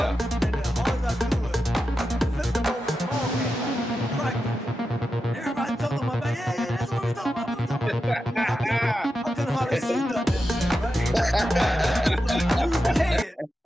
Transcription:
0.09 A#1 C#4
0.20 A#1 A#3, cross-stick, open hi-hat
0.31 A#1 A#3, closed hi-hat
0.42 A#2, kick, closed hi-hat
0.53 A#1 C#3, cross-stick
0.64 A#1 A#2, open hi-hat
0.76 A#1 A#2, closed hi-hat
0.87 A#2, kick, cross-stick, clap, closed hi-hat
0.98 A#1
1.09 A#1 A#2, open hi-hat
1.21 A#1 A#3, cross-stick, closed hi-hat
1.32 A#2, kick, closed hi-hat
1.43 A#1 A#2
1.54 A#1 A#2, cross-stick, open hi-hat
1.65 A#1 A#2, closed hi-hat
1.76 kick, clap, closed hi-hat
1.88 A#1 C#4, cross-stick
1.99 A#1 A#3, clap, open hi-hat
2.10 A#1 A#3, closed hi-hat
2.21 A#2, kick, cross-stick, closed hi-hat
2.33 A#1 C#3
2.43 A#1 A#2, open hi-hat
2.55 A#1 A#3, cross-stick, closed hi-hat
2.66 A#3, clap, closed hi-hat
2.88 D#3, cross-stick, open hi-hat
3.00 F3, closed hi-hat
3.11 A#2, downlifter
3.22 A#2
3.33 A#2
3.44 A#2
3.67 C#4
3.78 A#3
3.89 A#3
4.00 A#2
4.12 C#3
4.23 A#2
4.34 A#2
4.45 A#2
4.67 A#2
4.79 A#3
4.90 A#2
5.01 A#2
5.12 A#2
5.24 A#2
5.46 C#4
5.57 A#3
5.68 A#3
5.79 A#2
5.91 C#3
6.02 A#2
6.13 A#2
6.24 A#2
6.46 A#2
6.58 A#3
6.69 A#2
6.80 A#2
6.91 A#2
7.03 A#2
7.25 C#4
7.36 A#3
7.47 A#3
7.59 A#2
7.70 C#3
7.81 A#2
7.92 A#2
8.03 A#2
8.26 A#2
8.37 A#3
8.48 A#2
8.59 A#2
8.70 A#2
8.82 A#2
9.04 C#4
9.15 A#3
9.27 A#3
9.38 A#2
9.49 C#3
9.60 A#2
9.71 A#2
9.82 A#3
9.94 C#4
10.05 A#3
10.16 A#3
10.27 A#2, kick, closed hi-hat, crash, impact
10.39 A#1
10.49 A#1 A#3, cross-stick, open hi-hat
10.61 A#1 F3, closed hi-hat
10.72 F3, kick, clap, closed hi-hat
10.83 A#1, cross-stick
10.94 A#1 A#2, open hi-hat
11.06 A#1 B2, closed hi-hat
11.17 A#2, kick, cross-stick, closed hi-hat
11.28 A#1 A#2
11.39 A#1 A#3, open hi-hat
11.50 A#1 F3, cross-stick, closed hi-hat
11.61 A#2, kick, clap, closed hi-hat
11.73 A#1 D#3
11.84 A#1 B2, cross-stick, open hi-hat
11.95 A#1 A#3, closed hi-hat
12.06 A#2, kick, closed hi-hat
12.18 A#1, cross-stick
12.29 A#1 A#3, open hi-hat
12.40 A#1 F3, closed hi-hat
12.51 F3, kick, cross-stick, clap, closed hi-hat
12.62 A#1
12.73 A#1 A#2, clap, open hi-hat
12.85 A#1 B2, cross-stick, closed hi-hat
12.96 A#2, kick, closed hi-hat
13.07 A#1 A#2
13.18 A#1 A#3, cross-stick, open hi-hat

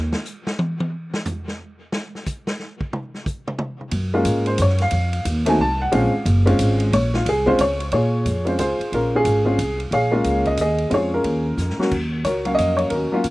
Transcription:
Already playing: D#2
0.12 snare
0.25 hi-hat pedal
0.47 snare
0.59 high tom
0.80 high tom
1.14 snare
1.25 floor tom, hi-hat pedal
1.48 snare
1.92 snare
2.15 snare
2.26 kick, hi-hat pedal
2.47 snare
2.60 snare
2.81 kick
2.93 mid tom
3.14 snare
3.26 kick, hi-hat pedal
3.47 mid tom
3.59 mid tom
3.81 mid tom
3.91 F#2, kick, ride
4.14 G#3 A#3 C#4 F4
4.25 G#2, kick, hi-hat pedal, ride
4.46 C5, ride
4.58 F#2, kick, hi-hat pedal, ride
4.62 C#5
4.69 snare
4.78 F5, snare, ride
4.91 F2, kick, ride
5.13 ride
5.25 D#2, kick, hi-hat pedal, ride
5.46 A3 C4 D#4 F#4 G#5, ride
5.59 C2 A5, kick
5.82 F#5
5.92 A#1 G#3 C4 C#4 F4 F5, kick, ride
6.14 muted upright bass stroke
6.25 F#1, kick, hi-hat pedal, ride
6.46 G#3 C4 C#4 F4, ride
6.59 G#1, kick, hi-hat pedal, ride
6.80 ride
6.92 A#1 C#5, kick, ride
7.14 F4, snare
7.26 C2 G#4, kick, snare, ride
7.46 G#3 C4 C#4 F4 C5, kick
7.59 C#2 C#5, kick, hi-hat pedal, ride
7.80 ride
7.92 A#2 F4 G#4 C#5, kick, ride
8.25 F2, kick, hi-hat pedal, ride
8.45 G#3 C4 C#4 F4 C5, ride
8.58 C#2 F4 G#4 C5, kick, hi-hat pedal, ride
8.79 muted upright bass stroke, ride
8.92 A#1 C#4 F4 A#4, kick, ride
9.15 C#4 F4 G#4
9.25 G#1, kick, hi-hat pedal, ride
9.45 G#3 C4 C#4 F4
9.59 C2, kick, hi-hat pedal, ride
9.80 ride
9.91 A#1 G#4 C#5 F5, kick, ride
10.11 G#3 A#3 C#4 F4
10.24 C#2, kick, hi-hat pedal, ride
10.45 D#5, kick, ride
10.57 D#2 G#4 D#5, kick, hi-hat pedal, ride
10.78 ride
10.90 F2 G#3 C4 C#4 F4, kick, ride
10.94 F4 G#4 C#5
11.14 C#4 F4 A#4
11.24 D#2, kick, ride
11.57 F2, snare, hi-hat pedal
11.70 snare
11.78 F#3 A#3 C#4 F#4, muted upright bass stroke, snare
11.91 D#2, kick, crash
12.25 C#2 F#4 A#4 C#5, kick, hi-hat pedal, ride
12.45 F#3 A#3 C#4 F5, ride
12.55 F2 D#5, kick, hi-hat pedal, ride
12.77 C#5, ride
12.90 D#2 F#4 A#4, kick, ride
12.94 C#4
13.12 F#3 A#3 C#4 F4, muted upright bass stroke
13.24 C#2, kick, hi-hat pedal, ride

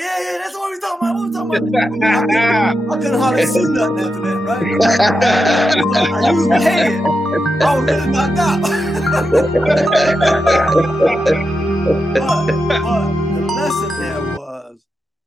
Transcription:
1.01 A#2 G#3 A#3 D#4 A#4 G6
1.61 D#4
2.02 D#4
2.62 A#3 F6
3.23 D#4
3.43 D#6
3.63 D#4 F6
3.83 D6
4.04 D#6
4.23 G2 G3 D4 A#4 D6
4.84 A#3
5.24 A#3
5.83 G3 C6
6.44 A#3
6.85 A#3
7.05 A#5
7.26 D6
7.46 D#2 D#3 F4 G4 G6
8.06 G3
8.47 G3
9.07 D#3 F6
9.67 G3
9.87 D#6
10.07 G3 F6
10.27 D6
10.47 D#6
10.68 D#3 D6
11.28 G3
11.68 G3
12.29 D#3 C6
12.90 G3
13.30 G3
13.49 A#5
13.70 D6
13.90 A#2 F3 D#4 G#4 G6

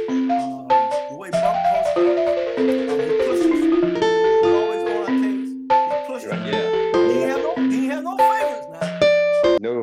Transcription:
Already playing: A4
0.08 C4
0.29 F5
0.39 shaker
0.50 shaker
0.70 C5 A5
0.91 D5, shaker
1.33 F3 E5, shaker
1.43 F5
1.54 G5
1.64 F5, shaker
1.74 E5
1.85 D5, shaker
1.96 F4 C5
2.06 D5
2.17 E5
2.27 D5
2.37 C5
2.47 A#4
2.57 C4 A4, shaker
2.68 C5, shaker
2.77 A#4, shaker
2.88 A4, shaker
2.99 A#4
3.09 A4
3.19 G4 C5, shaker
3.30 F4
3.40 E4, shaker
3.51 D4
3.62 E4
3.72 F4
3.83 F3
3.95 A#4
4.02 A4
4.24 G4
4.43 F4
4.86 A#4
5.08 C4
5.70 C5 A5
5.91 D5
6.32 F3
6.53 A4
6.73 G4
6.94 F4 C5
7.36 A#4
7.57 C4
8.19 C5 A5
8.40 D5
8.81 F3, shaker
9.02 D5
9.33 shaker
9.43 F4 C5

